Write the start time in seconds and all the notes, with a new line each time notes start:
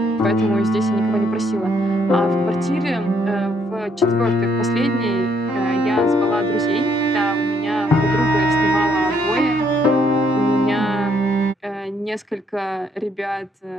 Already playing: G#2 A#3 C4 D#4 G#4
0.18 A2 A3
1.63 G3
2.09 F3 C4 F4 G4
3.06 G3
4.02 A#2 A#3
5.48 C4
5.96 D4 F4 A#4
7.91 C2 D#4
9.12 F4
9.36 D#4
9.60 D4
9.84 C4 D#4 G4
10.82 G3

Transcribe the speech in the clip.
Поэтому здесь я никого не просила. А в квартире э, в четвертой, в последней, э, я звала друзей. Да, у меня подруга снимала обои. У меня несколько ребят